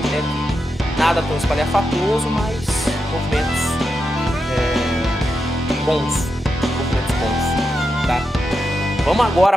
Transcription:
Already playing: tonewheel organ B3 E4 G#4 B4
0.02 fingered electric bass D2, distorted electric guitar D3, snare, open hi-hat
0.49 fingered electric bass E1, distorted electric guitar E2, kick, open hi-hat
0.80 fingered electric bass E1, distorted electric guitar E2, tonewheel organ B3 E4 G#4 D5, kick
0.97 fingered electric bass G1, distorted electric guitar G2, snare, open hi-hat
1.41 fingered electric bass E1, distorted electric guitar E2, tonewheel organ B3 E4 G#4 B4, kick, open hi-hat
1.80 tonewheel organ B3 E4 G#4 B4
1.91 fingered electric bass D2, distorted electric guitar D3, snare, open hi-hat
2.38 fingered electric bass E1, distorted electric guitar E2, kick, open hi-hat
2.66 fingered electric bass E1, distorted electric guitar E2, tonewheel organ B3 E4 G#4 B4, kick
2.85 fingered electric bass G1, distorted electric guitar G2, snare, open hi-hat
3.31 fingered electric bass E1, distorted electric guitar E2, tonewheel organ B3 E4 G#4 B4, harmonica G5, kick, open hi-hat
3.49 harmonica E5, snare
3.67 tonewheel organ B3 E4 G#4 B4, harmonica D5
3.79 fingered electric bass D2, distorted electric guitar D3, harmonica B4, snare, open hi-hat
4.00 harmonica G4
4.16 harmonica E4
4.25 fingered electric bass E1, distorted electric guitar E2, kick, open hi-hat
4.33 harmonica E4
4.55 fingered electric bass E1, distorted electric guitar E2, tonewheel organ B3 E4 G#4 B4, kick
4.59 snare
4.74 snare, open hi-hat
5.04 fingered electric bass G1, distorted electric guitar G2, kick
5.19 fingered electric bass E1, distorted electric guitar E2, tonewheel organ B3 E4 G#4, kick, open hi-hat
5.24 tonewheel organ B4
5.39 snare
5.59 tonewheel organ B3 E4 G#4 B4
5.68 fingered electric bass D2, distorted electric guitar D3, snare, open hi-hat
6.15 fingered electric bass E1, distorted electric guitar E2, kick, open hi-hat
6.45 fingered electric bass E1, distorted electric guitar E2, tonewheel organ B3 E4 G#4 B4, kick
6.61 snare, open hi-hat
6.91 fingered electric bass G1, distorted electric guitar G2, kick
7.08 fingered electric bass E1, distorted electric guitar E2, tonewheel organ B3 E4 G#4 B4, kick, open hi-hat
7.13 harmonica G5
7.26 snare
7.47 tonewheel organ B3 E4 G#4 B4
7.56 fingered electric bass D2, distorted electric guitar D3, snare, open hi-hat
7.79 harmonica F5
8.04 fingered electric bass E1, distorted electric guitar E2, harmonica E5, kick, open hi-hat
8.24 harmonica D5
8.33 fingered electric bass E1, distorted electric guitar E2, tonewheel organ B3 E4 G#4 B4, kick
8.38 harmonica B4
8.50 fingered electric bass G1, distorted electric guitar G2, snare, open hi-hat
8.96 fingered electric bass E1, distorted electric guitar E2, tonewheel organ B3 E4 G#4 B4, kick, open hi-hat
9.15 snare
9.35 tonewheel organ B3 E4 G#4 B4

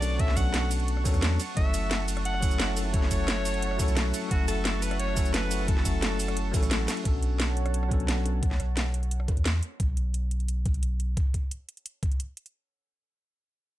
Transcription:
Already playing: sub bass B1, tine electric piano F#3 A3 B3 C#4 D4 A4, alto saxophone D5, analog synth pad F#5 A5 C#6
0.02 closed hi-hat, ride, high bongo, shaker
0.11 high bongo
0.17 tine electric piano F#3 B3 C#4 D4, alto saxophone E5, kick, closed hi-hat
0.22 tine electric piano A4
0.28 snare
0.37 sub bass B1, alto saxophone F#5, kick, cross-stick, closed hi-hat, ride, shaker
0.54 snare, closed hi-hat, high bongo
0.71 open hi-hat, ride, shaker
0.80 closed hi-hat
0.88 closed hi-hat
0.97 cross-stick
1.04 tine electric piano F#3 B3 C#4 D4 A4, kick, closed hi-hat, ride, high bongo, shaker
1.14 sub bass E2, cross-stick, closed hi-hat, shaker
1.22 snare, closed hi-hat, shaker
1.39 analog synth pad E5, closed hi-hat, ride, shaker
1.55 sub bass F#1, tine electric piano F#3 A3 C#4 E4, alto saxophone E5, kick, closed hi-hat
1.59 tine electric piano A4
1.74 closed hi-hat, ride, shaker
1.91 snare, closed hi-hat
2.08 closed hi-hat, ride, shaker
2.17 cross-stick, closed hi-hat
2.25 alto saxophone F#5, closed hi-hat
2.34 cross-stick
2.40 tine electric piano F#3 A3 C#4 E4, kick, closed hi-hat, ride, shaker
2.45 tine electric piano A4
2.51 closed hi-hat, shaker
2.60 snare, closed hi-hat, shaker
2.77 closed hi-hat, ride, high bongo, shaker
2.85 high bongo
2.92 tine electric piano F#3 A3 C#4 E4, alto saxophone C#5, kick, closed hi-hat
2.96 tine electric piano A4
3.02 snare
3.11 sub bass F#1, kick, cross-stick, closed hi-hat, ride, shaker
3.27 snare, closed hi-hat, high bongo
3.45 open hi-hat, ride, shaker
3.54 closed hi-hat
3.62 closed hi-hat
3.71 cross-stick
3.77 tine electric piano F#3 A3 C#4 E4, kick, closed hi-hat, ride, high bongo, shaker
3.82 tine electric piano A4
3.88 sub bass B1, closed hi-hat, shaker
3.97 snare, closed hi-hat, shaker
4.14 closed hi-hat, ride, shaker
4.29 sub bass F#1, tine electric piano F#3 A3 C#4 E4, alto saxophone F#4, kick, closed hi-hat
4.33 tine electric piano A4
4.48 alto saxophone A4, closed hi-hat, ride, shaker
4.65 snare, closed hi-hat
4.82 alto saxophone B4, closed hi-hat, ride, shaker
4.91 cross-stick, closed hi-hat
4.99 alto saxophone C#5, closed hi-hat
5.08 cross-stick
5.14 tine electric piano F#3 A3 C#4 E4, kick, closed hi-hat, ride, shaker
5.19 tine electric piano A4
5.25 closed hi-hat, shaker
5.34 alto saxophone B4, snare, closed hi-hat, shaker
5.51 closed hi-hat, ride, high bongo, shaker
5.60 high bongo
5.66 tine electric piano F#3 A3 C#4 E4, alto saxophone A4, kick, closed hi-hat
5.70 tine electric piano A4
5.77 snare
5.85 sub bass F#1, kick, cross-stick, closed hi-hat, ride, shaker
6.02 snare, closed hi-hat, high bongo
6.20 open hi-hat, ride, shaker
6.28 cross-stick, closed hi-hat
6.37 closed hi-hat
6.52 sub bass A1, tine electric piano F#3 A3 C#4 E4, kick, closed hi-hat, ride, high bongo, shaker
6.56 tine electric piano A4
6.63 cross-stick, closed hi-hat, shaker
6.71 snare, closed hi-hat, shaker
6.88 snare, closed hi-hat, ride, shaker
6.97 closed hi-hat
7.03 sub bass B1, tine electric piano F#3 B3 C#4 D4, analog synth pad C#5 F#5 A5, kick, closed hi-hat
7.08 tine electric piano A4
7.23 closed hi-hat
7.40 snare, closed hi-hat
7.57 closed hi-hat
7.66 cross-stick, closed hi-hat
7.74 closed hi-hat
7.83 cross-stick
7.89 tine electric piano F#3 B3 C#4 D4, kick, closed hi-hat
7.93 tine electric piano A4
8.00 closed hi-hat
8.08 snare, closed hi-hat
8.25 closed hi-hat, high bongo
8.43 kick, closed hi-hat
8.51 snare
8.60 sub bass B1, cross-stick, closed hi-hat
8.77 snare, closed hi-hat, high bongo
8.94 closed hi-hat
9.03 closed hi-hat
9.11 closed hi-hat
9.20 cross-stick
9.28 kick, closed hi-hat, high bongo
9.37 sub bass E2, closed hi-hat
9.46 snare, closed hi-hat
9.63 closed hi-hat
9.80 sub bass B1, kick, closed hi-hat
9.97 closed hi-hat
10.14 closed hi-hat
10.31 closed hi-hat
10.40 closed hi-hat
10.48 closed hi-hat
10.66 kick, closed hi-hat
10.74 closed hi-hat
10.83 closed hi-hat
11.00 closed hi-hat
11.17 kick, closed hi-hat
11.34 kick, closed hi-hat
11.51 closed hi-hat
11.69 closed hi-hat
11.77 closed hi-hat
11.86 closed hi-hat
12.03 kick, closed hi-hat
12.12 closed hi-hat
12.20 closed hi-hat
12.37 closed hi-hat
12.46 closed hi-hat

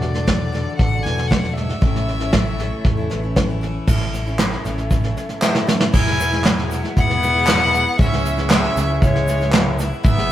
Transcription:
Already playing: picked electric bass E1, steel-string acoustic guitar E2 D3 E3 A3 D4 F#4 A4, flute section A4 D5 F#5 D6, fiddle D5
0.02 steel-string acoustic guitar F#4, snare
0.14 steel-string acoustic guitar A3 D4 F#4, snare
0.27 steel-string acoustic guitar E3 A3 D4 F#4, kick, snare
0.52 steel-string acoustic guitar D3 E3 A3 D4 F#4, snare
0.77 picked electric bass A1, steel-string acoustic guitar A4, fiddle F#5, kick, snare
0.91 steel-string acoustic guitar A3 D4 F#4
1.03 picked electric bass E1, steel-string acoustic guitar E2 E3 A3 D4, fiddle G#5, snare
1.07 steel-string acoustic guitar F#4
1.17 steel-string acoustic guitar A3 D4 F#4, snare
1.27 steel-string acoustic guitar E3 A3 D4, fiddle F#5, kick
1.31 steel-string acoustic guitar F#2 F#4, snare
1.42 steel-string acoustic guitar A3 D4 F#4, snare
1.53 steel-string acoustic guitar E3 A3, fiddle E5, snare
1.57 steel-string acoustic guitar G#2 D4 F#4
1.69 snare
1.81 picked electric bass A1, steel-string acoustic guitar A2 E3 A3 C#4 E4, flute section A4 C#5 E5 C#6, kick, snare
1.96 snare
2.08 steel-string acoustic guitar E4, snare
2.19 steel-string acoustic guitar A3 C#4 E4, snare
2.32 steel-string acoustic guitar A2 E3 A3 C#4 E4, kick, snare
2.58 steel-string acoustic guitar E3 A3 C#4 E4, snare
2.84 picked electric bass E2, steel-string acoustic guitar A4, kick, snare
2.97 steel-string acoustic guitar A3 C#4 E4
3.10 picked electric bass A1, steel-string acoustic guitar E2 E3 A3 C#4 E4, snare
3.22 steel-string acoustic guitar A3 C#4 E4
3.36 steel-string acoustic guitar A2 E3 A3 C#4 E4, kick, snare
3.48 steel-string acoustic guitar A3 C#4 E4
3.61 steel-string acoustic guitar E3 A3 C#4 E4, snare
3.86 picked electric bass A1, steel-string acoustic guitar A2 E3 A3 C#4 E4, flute section C#4 E4 A4 E5, kick, snare, crash, shaker
4.00 steel-string acoustic guitar A3 C#4 E4, snare
4.14 snare, shaker
4.26 steel-string acoustic guitar A3 C#4 E4, shaker
4.39 steel-string acoustic guitar A2 E3 A3 C#4 E4, snare, clap, shaker
4.51 steel-string acoustic guitar A3 C#4 E4, snare
4.64 picked electric bass A1, steel-string acoustic guitar E3 A3 C#4 E4, snare, shaker
4.78 snare, shaker
4.90 picked electric bass A1, kick, snare, shaker
5.02 steel-string acoustic guitar A3 C#4 E4, snare
5.17 snare, shaker
5.29 snare, shaker
5.41 steel-string acoustic guitar A2 E3 A3 C#4 E4, snare, clap, shaker
5.55 snare, shaker
5.67 steel-string acoustic guitar E3 A3 C#4 E4, snare, shaker
5.79 steel-string acoustic guitar A3 C#4 E4, snare
5.92 picked electric bass E1, steel-string acoustic guitar E2 B2 F#3 G#3 B3 E4, flute section E4 G#4 B4 F#5, trumpet E4, fiddle G#5, kick, snare, crash, shaker
6.06 steel-string acoustic guitar F#3 G#3 B3 E4, snare
6.20 snare, shaker
6.31 steel-string acoustic guitar F#3 G#3 B3 E4, snare
6.44 steel-string acoustic guitar E2 B2 F#3 G#3 B3 E4, snare, clap, shaker
6.57 steel-string acoustic guitar F#3 G#3 B3 E4, snare
6.70 steel-string acoustic guitar F#3 G#3 B3 E4, snare, shaker
6.83 steel-string acoustic guitar F#3 G#3 B3 E4, snare
6.97 picked electric bass E1, trumpet B3, fiddle F#5, kick, snare, shaker
7.08 steel-string acoustic guitar F#3 G#3 B3 E4, snare
7.20 steel-string acoustic guitar F#3 G#3 B3 E4, snare, shaker
7.33 steel-string acoustic guitar F#3 G#3 B3 E4, shaker
7.46 steel-string acoustic guitar E2 B2 F#3 G#3 B3 E4, snare, clap, shaker
7.72 steel-string acoustic guitar F#3 G#3 B3 E4, snare, shaker
7.88 shaker
7.98 picked electric bass C#2, steel-string acoustic guitar C#3 E3 G#3 B3 E4, flute section C#4 E5, trumpet C#4, fiddle E5, kick, snare, shaker
8.11 steel-string acoustic guitar G#3 B3 E4, snare
8.25 snare, shaker
8.36 steel-string acoustic guitar G#3 B3 E4, snare
8.49 steel-string acoustic guitar C#3 E3 G#3 B3 E4, trumpet C#4, fiddle E5, snare, clap, shaker
8.62 steel-string acoustic guitar G#3 B3 E4, snare
8.75 picked electric bass C#2, steel-string acoustic guitar E3 G#3 B3 E4, snare, shaker
8.88 steel-string acoustic guitar G#3 B3 E4
9.02 picked electric bass C#2, trumpet G#3, fiddle C#5, kick, snare, shaker
9.13 steel-string acoustic guitar G#3 B3 E4, snare
9.26 steel-string acoustic guitar E3 G#3 B3 E4, snare, shaker
9.39 steel-string acoustic guitar G#3 B3 E4, snare, shaker
9.52 steel-string acoustic guitar C#3 E3 G#3 B3 E4, snare, clap, shaker
9.79 steel-string acoustic guitar E3 G#3 B3 E4, snare, shaker
9.92 shaker
10.03 picked electric bass G#1, steel-string acoustic guitar G#2 E3 F#3 B3 E4 G#4, trumpet B3, flute section E4 F#5, fiddle E5, kick, snare, shaker
10.17 steel-string acoustic guitar F#3 B3 E4 G#4, snare

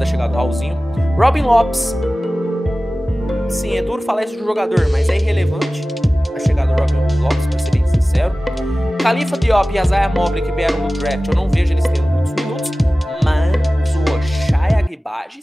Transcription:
Already playing: 808-style bass D2, analog synth pad D3 F3 A3 C4 E4, clean electric guitar C4 E4 E5, kalimba E5
0.12 clean electric guitar C4
0.33 clean electric guitar E4, kalimba D5
0.55 clean electric guitar C4
0.97 808-style bass D2, clean electric guitar E5
1.18 808-style bass D2
1.39 808-style bass F1, analog synth pad F3 G4 A4, clean electric guitar A3
1.60 clean electric guitar E4, kalimba C5
1.81 clean electric guitar A3
1.92 808-style bass C2
2.03 clean electric guitar E4, kalimba A#4
2.24 clean electric guitar A3, kalimba A4
2.66 808-style bass F1, clean electric guitar E5
3.08 808-style bass G1, analog synth pad G3 D4 F4 A#4, clean electric guitar A#3
3.29 clean electric guitar F4, kalimba C5
3.50 clean electric guitar A#3
3.71 clean electric guitar F4, kalimba A#4
4.56 kalimba A4
4.77 808-style bass D2, analog synth pad D3 D4 F4 C5 E5, kick, closed hi-hat, crash
5.09 cross-stick
5.19 closed hi-hat
5.30 808-style bass F2
5.62 snare, closed hi-hat
5.83 closed hi-hat
5.90 closed hi-hat
5.97 closed hi-hat
6.04 808-style bass D2, kick, closed hi-hat
6.25 closed hi-hat
6.46 808-style bass D2, kick, closed hi-hat
6.78 cross-stick
6.88 closed hi-hat
7.09 open hi-hat
7.31 snare, closed hi-hat
7.52 closed hi-hat
7.59 closed hi-hat
7.66 closed hi-hat
7.73 808-style bass D2, kick, closed hi-hat
7.94 808-style bass D2, kick, closed hi-hat
8.15 808-style bass F1, analog synth pad F3 C4 G4 A4, kick, closed hi-hat
8.47 cross-stick
8.57 closed hi-hat
8.68 808-style bass C2
9.00 snare, closed hi-hat
9.21 closed hi-hat
9.28 closed hi-hat
9.35 closed hi-hat
9.42 808-style bass F1, kick, closed hi-hat
9.63 closed hi-hat
9.84 808-style bass G1, analog synth pad G3 D4 A#4 F5, kick, closed hi-hat
10.16 cross-stick
10.26 closed hi-hat
10.69 snare, closed hi-hat
10.90 closed hi-hat
10.95 closed hi-hat
11.00 closed hi-hat
11.06 closed hi-hat
11.11 closed hi-hat
11.32 808-style bass G1, kick, cross-stick, closed hi-hat
11.53 808-style bass D2, analog synth pad D3 F4 C5 E5, kick, closed hi-hat
11.85 cross-stick
11.95 closed hi-hat
12.06 808-style bass F2
12.38 snare, closed hi-hat
12.59 closed hi-hat
12.66 closed hi-hat
12.73 closed hi-hat
12.80 808-style bass D2, kick, closed hi-hat
13.01 closed hi-hat
13.22 808-style bass D2, kick, closed hi-hat
13.54 cross-stick
13.64 closed hi-hat
13.86 open hi-hat
14.07 snare, closed hi-hat
14.28 closed hi-hat
14.35 closed hi-hat
14.42 closed hi-hat
14.49 808-style bass D2, kick, closed hi-hat
14.70 808-style bass D2, kick, closed hi-hat

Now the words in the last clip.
da chegada do Raulzinho. Robin Lopes. Sim, é duro falar isso de um jogador, mas é irrelevante a chegada do Robin Lopes, para ser bem sincero. Khalifa Diop e Isaiah Mobley, que vieram do draft, eu não vejo eles tendo muitos minutos, mas o Oshai Agbaji,